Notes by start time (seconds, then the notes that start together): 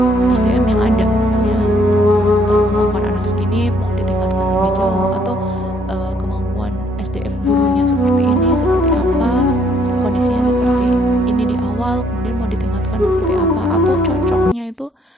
Already playing: B1 F#2 B3
0.35 A3
0.53 B3
0.64 A3
0.72 G#3
0.84 A3
1.44 G#3
1.52 A3
1.59 G#3
3.82 F#3
4.63 G3
4.86 F#3
5.09 G3
5.32 F#3
7.31 B1 F#2
7.43 C#4
7.88 C#4
7.96 B3
8.36 E4
8.52 D4
8.65 F#4
8.80 E4
8.92 D4
9.03 F#4
9.13 D4
9.24 B3
9.37 C#4
9.50 B3
12.99 G#4
13.05 F#4
13.21 E4 F#4
13.29 F#4
13.36 E4
13.50 D4
13.61 D4
13.73 E4
13.83 F#4
13.94 E4
14.07 D4
14.23 F#4
14.46 F#3